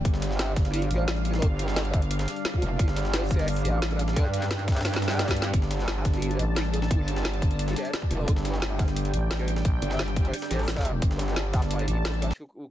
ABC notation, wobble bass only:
X:1
M:4/4
L:1/8
Q:1/4=175
K:Cdor
V:1 name="Wobble bass" clef=bass
G,,,4- G,,, z3 | G,,,4- G,,, z2 F,,, | G,,,4- G,,, z3 | G,,8 |
G,,,4- G,,, z3 | G,,,4- G,,, z2 F,,, | G,,,4- G,,, z3 | z G,,,3 z A,,,3 |
G,,,4- G,,, z3 |]